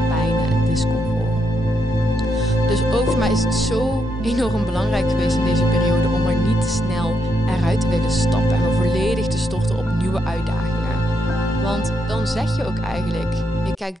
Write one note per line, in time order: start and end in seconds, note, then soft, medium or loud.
0.00 1.05 A1 medium
0.00 0.12 A2 medium
0.00 1.04 A2 medium
0.00 1.04 C4 medium
0.00 1.04 C5 medium
0.00 1.04 A5 medium
0.00 0.77 E6 soft
0.23 0.40 A2 soft
0.51 0.68 A2 medium
0.80 0.97 A2 medium
1.08 3.88 A1 medium
1.08 1.25 A2 medium
1.08 3.88 A2 medium
1.08 3.87 C4 medium
1.08 3.88 C5 medium
1.08 3.88 A5 medium
1.37 1.54 A3 medium
1.65 1.82 A2 medium
1.93 2.10 A2 medium
2.22 2.39 A2 medium
2.50 2.67 A2 medium
2.79 2.95 A2 medium
3.07 3.24 A2 medium
3.07 4.73 C5 soft
3.07 4.73 C6 soft
3.35 3.52 A2 medium
3.63 3.80 A2 medium
3.91 6.71 A1 medium
3.91 4.08 A2 medium
3.91 6.71 A2 medium
3.91 6.71 C4 medium
3.91 6.71 C5 medium
3.91 6.71 A5 medium
3.91 9.26 C6 soft
3.91 8.69 F#6 soft
4.20 4.37 A3 medium
4.48 4.65 A2 medium
4.77 4.93 A2 medium
5.04 5.21 A2 medium
5.32 5.50 A2 medium
5.61 5.78 A2 medium
5.90 6.07 A2 soft
6.18 6.35 A2 medium
6.46 6.63 A2 medium
6.74 9.54 A1 medium
6.74 6.91 A2 medium
6.74 9.53 A2 medium
6.74 9.53 C4 soft
6.74 9.53 C5 medium
6.74 9.53 A5 medium
7.02 7.19 A3 medium
7.31 7.48 A2 medium
7.60 7.77 A2 medium
7.88 8.05 A2 soft
8.16 8.33 A2 medium
8.44 8.61 A2 medium
8.73 8.90 A2 medium
9.00 9.18 A2 medium
9.29 9.46 A2 soft
9.57 12.37 A1 soft
9.57 12.37 A1 medium
9.57 9.74 A2 medium
9.57 12.37 A2 soft
9.57 12.37 C4 soft
9.57 12.36 C5 medium
9.57 12.36 A5 soft
9.57 13.75 E6 soft
9.57 13.75 F6 soft
9.86 10.03 A3 soft
9.86 11.52 F6 soft
10.14 10.31 A2 soft
10.43 10.60 A2 medium
10.71 10.88 A2 soft
10.98 11.16 A2 medium
11.27 11.44 A2 soft
11.27 12.94 G5 soft
11.27 12.94 G6 soft
11.55 11.72 A2 soft
11.84 12.01 A2 medium
12.12 12.29 A2 soft
12.40 13.75 A1 medium
12.40 13.75 A1 soft
12.40 12.57 A2 medium
12.40 13.75 A2 soft
12.40 13.75 C4 soft
12.40 13.75 C5 soft
12.40 13.75 A5 soft
12.69 12.86 A3 soft
12.97 13.14 A2 soft
13.25 13.42 A2 medium
13.53 13.71 A2 soft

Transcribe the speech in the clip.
pijnen en discomfort. Dus ook voor mij is het zo enorm belangrijk geweest in deze periode om er niet te snel eruit te willen stappen en me volledig te storten op nieuwe uitdagingen. Want dan zeg je ook eigenlijk, ik kijk